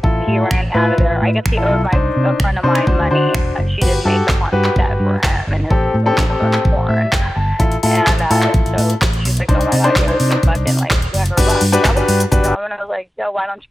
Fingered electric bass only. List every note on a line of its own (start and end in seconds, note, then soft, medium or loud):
0.04 0.19 A1 loud
0.27 0.43 A2 medium
0.51 0.66 A1 medium
0.74 0.90 A2 medium
0.98 1.06 A1 loud
1.10 1.18 A1 medium
1.22 1.37 A2 loud
1.46 1.69 A1 medium
1.69 1.84 B1 medium
1.93 2.08 C2 loud
2.16 2.32 C3 medium
2.40 2.55 C2 loud
2.63 2.79 C3 medium
2.87 2.95 D2 loud
2.99 3.07 D2 medium
3.11 3.26 D3 medium
3.35 3.50 E1 medium
3.58 3.73 F#1 medium
3.82 3.97 G1 loud
4.05 4.21 G2 medium
4.29 4.44 G1 medium
4.52 4.68 G2 medium
4.76 4.84 G1 loud
4.88 4.95 G1 medium
5.00 5.15 G2 medium
5.23 5.39 F#1 medium
5.47 5.62 G1 medium
5.71 5.86 A1 loud
5.94 6.09 A2 medium
6.18 6.33 A1 loud
6.42 6.57 A2 loud
6.65 6.73 A1 loud
6.77 6.85 A1 medium
6.89 7.04 A2 loud
7.13 7.28 F#1 medium
7.36 7.51 G1 medium
7.60 7.75 A1 loud
7.83 7.99 A2 loud
8.07 8.22 A1 loud
8.30 8.46 A2 loud
8.54 8.62 A1 loud
8.66 8.73 A1 medium
8.78 8.93 A2 medium
9.02 9.25 A1 medium
9.25 9.40 B1 medium
9.49 9.64 C2 loud
9.72 9.88 C3 medium
9.96 10.11 C2 loud
10.20 10.35 C3 medium
10.43 10.51 C2 medium
10.55 10.62 C2 medium
10.67 10.82 C3 medium
10.91 11.06 D#1 medium
11.14 11.29 F#1 medium
11.38 11.53 G1 loud
11.61 11.77 G2 loud
11.85 12.00 G1 loud
12.08 12.24 G2 loud
12.32 12.40 G1 loud
12.43 12.51 G1 loud